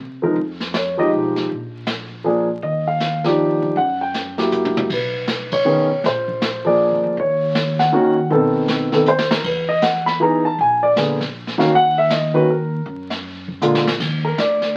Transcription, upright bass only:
0, 0, Header, 1, 2, 480
1, 0, Start_track
1, 0, Tempo, 379027
1, 445, Time_signature, 3, 2, 24, 8
1, 18702, End_track
2, 0, Start_track
2, 0, Title_t, "Upright bass"
2, 0, Program_c, 0, 32
2, 0, Note_on_c, 0, 48, 68
2, 412, Note_off_c, 0, 48, 0
2, 454, Note_on_c, 0, 41, 81
2, 1358, Note_off_c, 0, 41, 0
2, 1403, Note_on_c, 0, 35, 67
2, 1850, Note_off_c, 0, 35, 0
2, 1892, Note_on_c, 0, 34, 76
2, 3277, Note_off_c, 0, 34, 0
2, 3323, Note_on_c, 0, 39, 85
2, 4712, Note_off_c, 0, 39, 0
2, 4759, Note_on_c, 0, 42, 86
2, 6150, Note_off_c, 0, 42, 0
2, 6201, Note_on_c, 0, 35, 84
2, 7590, Note_off_c, 0, 35, 0
2, 7648, Note_on_c, 0, 34, 92
2, 8714, Note_off_c, 0, 34, 0
2, 8754, Note_on_c, 0, 41, 65
2, 8903, Note_off_c, 0, 41, 0
2, 8911, Note_on_c, 0, 38, 70
2, 9064, Note_off_c, 0, 38, 0
2, 9082, Note_on_c, 0, 39, 85
2, 10471, Note_off_c, 0, 39, 0
2, 10517, Note_on_c, 0, 35, 81
2, 11429, Note_off_c, 0, 35, 0
2, 11473, Note_on_c, 0, 39, 75
2, 11923, Note_off_c, 0, 39, 0
2, 11952, Note_on_c, 0, 40, 82
2, 13347, Note_off_c, 0, 40, 0
2, 13405, Note_on_c, 0, 34, 83
2, 14617, Note_off_c, 0, 34, 0
2, 14659, Note_on_c, 0, 40, 70
2, 14826, Note_off_c, 0, 40, 0
2, 14844, Note_on_c, 0, 39, 91
2, 16233, Note_off_c, 0, 39, 0
2, 16282, Note_on_c, 0, 42, 90
2, 17193, Note_off_c, 0, 42, 0
2, 17240, Note_on_c, 0, 34, 78
2, 17689, Note_off_c, 0, 34, 0
2, 17727, Note_on_c, 0, 39, 85
2, 18192, Note_off_c, 0, 39, 0
2, 18207, Note_on_c, 0, 38, 90
2, 18672, Note_off_c, 0, 38, 0
2, 18702, End_track
0, 0, End_of_file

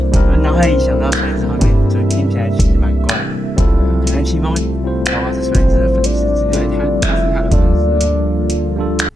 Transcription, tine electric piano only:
0, 0, Header, 1, 2, 480
1, 0, Start_track
1, 0, Tempo, 983607
1, 67, Time_signature, 4, 2, 24, 8
1, 4435, End_track
2, 0, Start_track
2, 0, Title_t, "Tine electric piano"
2, 0, Program_c, 0, 4
2, 0, Control_c, 0, 64, 127
2, 0, Note_on_c, 0, 55, 75
2, 0, Note_on_c, 0, 60, 68
2, 0, Note_on_c, 0, 62, 65
2, 0, Note_on_c, 0, 64, 67
2, 0, Note_on_c, 0, 70, 79
2, 58, Note_off_c, 0, 55, 0
2, 58, Note_on_c, 0, 55, 96
2, 63, Note_off_c, 0, 60, 0
2, 63, Note_on_c, 0, 60, 89
2, 68, Note_off_c, 0, 62, 0
2, 68, Note_on_c, 0, 62, 88
2, 73, Note_off_c, 0, 64, 0
2, 73, Control_c, 0, 64, 0
2, 73, Note_on_c, 0, 64, 91
2, 77, Note_off_c, 0, 70, 0
2, 79, Note_on_c, 0, 70, 107
2, 149, Control_c, 0, 64, 127
2, 418, Note_off_c, 0, 55, 0
2, 420, Note_off_c, 0, 60, 0
2, 423, Note_off_c, 0, 62, 0
2, 425, Note_off_c, 0, 64, 0
2, 428, Note_off_c, 0, 70, 0
2, 437, Note_on_c, 0, 55, 64
2, 442, Note_on_c, 0, 60, 60
2, 447, Note_on_c, 0, 62, 58
2, 452, Note_on_c, 0, 64, 59
2, 457, Note_on_c, 0, 69, 72
2, 765, Note_off_c, 0, 55, 0
2, 768, Note_off_c, 0, 60, 0
2, 770, Note_off_c, 0, 62, 0
2, 773, Note_off_c, 0, 64, 0
2, 775, Note_off_c, 0, 69, 0
2, 777, Note_on_c, 0, 55, 86
2, 781, Note_on_c, 0, 60, 76
2, 787, Note_on_c, 0, 62, 76
2, 792, Note_on_c, 0, 64, 76
2, 797, Note_on_c, 0, 67, 90
2, 1696, Note_off_c, 0, 55, 0
2, 1698, Note_off_c, 0, 60, 0
2, 1701, Note_off_c, 0, 62, 0
2, 1703, Note_off_c, 0, 64, 0
2, 1706, Note_off_c, 0, 67, 0
2, 1738, Note_on_c, 0, 55, 85
2, 1742, Note_on_c, 0, 60, 84
2, 1747, Note_on_c, 0, 64, 84
2, 1753, Control_c, 0, 64, 0
2, 1753, Note_on_c, 0, 65, 78
2, 1757, Note_on_c, 0, 69, 101
2, 1826, Control_c, 0, 64, 127
2, 2322, Note_off_c, 0, 55, 0
2, 2324, Note_off_c, 0, 60, 0
2, 2326, Note_off_c, 0, 64, 0
2, 2329, Note_off_c, 0, 65, 0
2, 2332, Note_off_c, 0, 69, 0
2, 2356, Note_on_c, 0, 55, 66
2, 2361, Note_on_c, 0, 60, 61
2, 2366, Note_on_c, 0, 64, 59
2, 2372, Note_on_c, 0, 65, 59
2, 2377, Note_on_c, 0, 72, 72
2, 2685, Note_off_c, 0, 55, 0
2, 2687, Note_off_c, 0, 60, 0
2, 2689, Note_off_c, 0, 64, 0
2, 2692, Note_off_c, 0, 65, 0
2, 2695, Note_off_c, 0, 72, 0
2, 2698, Note_on_c, 0, 55, 71
2, 2703, Note_on_c, 0, 60, 63
2, 2708, Note_on_c, 0, 64, 62
2, 2713, Note_on_c, 0, 65, 63
2, 2718, Note_on_c, 0, 72, 77
2, 3159, Note_off_c, 0, 55, 0
2, 3162, Note_off_c, 0, 60, 0
2, 3165, Note_off_c, 0, 64, 0
2, 3167, Note_off_c, 0, 65, 0
2, 3169, Note_off_c, 0, 72, 0
2, 3179, Note_on_c, 0, 55, 74
2, 3184, Note_on_c, 0, 60, 72
2, 3189, Note_on_c, 0, 64, 67
2, 3194, Note_on_c, 0, 65, 69
2, 3199, Note_on_c, 0, 69, 79
2, 3652, Note_off_c, 0, 55, 0
2, 3658, Note_on_c, 0, 55, 70
2, 3663, Note_on_c, 0, 57, 58
2, 3665, Note_off_c, 0, 60, 0
2, 3668, Note_off_c, 0, 64, 0
2, 3668, Note_off_c, 0, 65, 0
2, 3668, Note_on_c, 0, 62, 72
2, 3673, Note_off_c, 0, 69, 0
2, 3674, Control_c, 0, 64, 0
2, 3674, Note_on_c, 0, 65, 70
2, 3679, Note_on_c, 0, 69, 80
2, 3695, Note_on_c, 0, 58, 70
2, 3702, Note_off_c, 0, 57, 0
2, 3754, Control_c, 0, 64, 127
2, 4242, Note_off_c, 0, 55, 0
2, 4247, Note_off_c, 0, 62, 0
2, 4250, Note_off_c, 0, 65, 0
2, 4252, Note_off_c, 0, 69, 0
2, 4260, Note_off_c, 0, 58, 0
2, 4276, Note_on_c, 0, 55, 77
2, 4281, Note_on_c, 0, 58, 68
2, 4286, Note_on_c, 0, 62, 72
2, 4291, Note_on_c, 0, 65, 68
2, 4296, Note_on_c, 0, 69, 83
2, 4435, Note_off_c, 0, 55, 0
2, 4435, Note_off_c, 0, 58, 0
2, 4435, Note_off_c, 0, 62, 0
2, 4435, Note_off_c, 0, 65, 0
2, 4435, Note_off_c, 0, 69, 0
2, 4435, End_track
0, 0, End_of_file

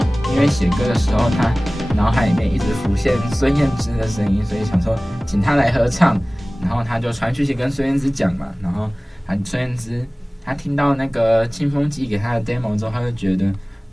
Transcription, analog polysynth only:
0, 0, Header, 1, 2, 480
1, 0, Start_track
1, 0, Key_signature, 0, "minor"
1, 0, Tempo, 472441
1, 9, Time_signature, 4, 2, 24, 8
1, 11148, End_track
2, 0, Start_track
2, 0, Title_t, "Analog polysynth"
2, 0, Program_c, 0, 90
2, 0, Note_on_c, 0, 48, 81
2, 3, Note_on_c, 0, 55, 74
2, 6, Note_on_c, 0, 57, 73
2, 13, Note_on_c, 0, 71, 89
2, 922, Note_off_c, 0, 48, 0
2, 925, Note_off_c, 0, 55, 0
2, 926, Note_off_c, 0, 57, 0
2, 929, Note_off_c, 0, 71, 0
2, 959, Note_on_c, 0, 50, 84
2, 964, Note_on_c, 0, 52, 75
2, 971, Note_on_c, 0, 55, 78
2, 976, Note_on_c, 0, 59, 92
2, 1883, Note_off_c, 0, 50, 0
2, 1885, Note_off_c, 0, 52, 0
2, 1889, Note_off_c, 0, 55, 0
2, 1891, Note_off_c, 0, 59, 0
2, 1918, Note_on_c, 0, 48, 79
2, 1923, Note_on_c, 0, 55, 72
2, 1930, Note_on_c, 0, 57, 71
2, 1934, Note_on_c, 0, 59, 84
2, 2602, Note_off_c, 0, 48, 0
2, 2604, Note_off_c, 0, 55, 0
2, 2608, Note_off_c, 0, 57, 0
2, 2610, Note_off_c, 0, 59, 0
2, 2642, Note_on_c, 0, 50, 91
2, 2648, Note_on_c, 0, 53, 84
2, 2655, Note_on_c, 0, 55, 83
2, 2659, Note_on_c, 0, 59, 102
2, 3804, Note_off_c, 0, 50, 0
2, 3807, Note_off_c, 0, 53, 0
2, 3810, Note_off_c, 0, 55, 0
2, 3812, Note_off_c, 0, 59, 0
2, 3844, Note_on_c, 0, 48, 76
2, 3850, Note_on_c, 0, 55, 72
2, 3856, Note_on_c, 0, 57, 71
2, 3860, Note_on_c, 0, 59, 84
2, 4765, Note_off_c, 0, 48, 0
2, 4768, Note_off_c, 0, 55, 0
2, 4771, Note_off_c, 0, 57, 0
2, 4773, Note_off_c, 0, 59, 0
2, 4802, Note_on_c, 0, 50, 80
2, 4807, Note_on_c, 0, 52, 72
2, 4814, Note_on_c, 0, 55, 73
2, 4820, Note_on_c, 0, 59, 89
2, 5724, Note_off_c, 0, 50, 0
2, 5727, Note_off_c, 0, 52, 0
2, 5730, Note_off_c, 0, 55, 0
2, 5733, Note_off_c, 0, 59, 0
2, 5764, Note_on_c, 0, 48, 76
2, 5768, Note_on_c, 0, 55, 69
2, 5774, Note_on_c, 0, 57, 73
2, 5781, Note_on_c, 0, 59, 84
2, 6445, Note_off_c, 0, 48, 0
2, 6447, Note_off_c, 0, 55, 0
2, 6450, Note_off_c, 0, 57, 0
2, 6454, Note_off_c, 0, 59, 0
2, 6478, Note_on_c, 0, 50, 89
2, 6484, Note_on_c, 0, 53, 82
2, 6491, Note_on_c, 0, 55, 83
2, 6497, Note_on_c, 0, 59, 96
2, 7642, Note_off_c, 0, 50, 0
2, 7645, Note_off_c, 0, 53, 0
2, 7648, Note_off_c, 0, 55, 0
2, 7652, Note_off_c, 0, 59, 0
2, 7680, Note_on_c, 0, 48, 76
2, 7685, Note_on_c, 0, 55, 70
2, 7691, Note_on_c, 0, 57, 71
2, 7695, Note_on_c, 0, 59, 84
2, 8603, Note_off_c, 0, 48, 0
2, 8605, Note_off_c, 0, 55, 0
2, 8608, Note_off_c, 0, 57, 0
2, 8611, Note_off_c, 0, 59, 0
2, 8644, Note_on_c, 0, 50, 75
2, 8648, Note_on_c, 0, 52, 71
2, 8652, Note_on_c, 0, 55, 70
2, 8659, Note_on_c, 0, 59, 86
2, 9565, Note_off_c, 0, 50, 0
2, 9567, Note_off_c, 0, 52, 0
2, 9569, Note_off_c, 0, 55, 0
2, 9573, Note_off_c, 0, 59, 0
2, 11148, End_track
0, 0, End_of_file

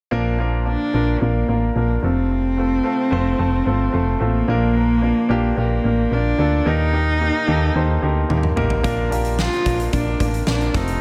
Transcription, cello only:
0, 0, Header, 1, 2, 480
1, 0, Start_track
1, 0, Key_signature, -2, "major"
1, 0, Tempo, 544959
1, 106, Time_signature, 4, 2, 24, 8
1, 9691, End_track
2, 0, Start_track
2, 0, Title_t, "Cello"
2, 0, Program_c, 0, 42
2, 601, Note_on_c, 0, 62, 84
2, 1085, Note_on_c, 0, 58, 68
2, 1098, Note_off_c, 0, 62, 0
2, 1552, Note_off_c, 0, 58, 0
2, 1557, Note_on_c, 0, 58, 62
2, 1776, Note_off_c, 0, 58, 0
2, 1802, Note_on_c, 0, 60, 91
2, 3718, Note_on_c, 0, 58, 92
2, 3731, Note_off_c, 0, 60, 0
2, 4909, Note_off_c, 0, 58, 0
2, 4915, Note_on_c, 0, 58, 78
2, 5401, Note_on_c, 0, 62, 88
2, 5414, Note_off_c, 0, 58, 0
2, 5883, Note_on_c, 0, 63, 98
2, 5896, Note_off_c, 0, 62, 0
2, 7315, Note_off_c, 0, 63, 0
2, 8282, Note_on_c, 0, 65, 91
2, 8721, Note_off_c, 0, 65, 0
2, 8753, Note_on_c, 0, 62, 74
2, 9196, Note_off_c, 0, 62, 0
2, 9236, Note_on_c, 0, 62, 79
2, 9474, Note_on_c, 0, 63, 83
2, 9487, Note_off_c, 0, 62, 0
2, 9691, Note_off_c, 0, 63, 0
2, 9691, End_track
0, 0, End_of_file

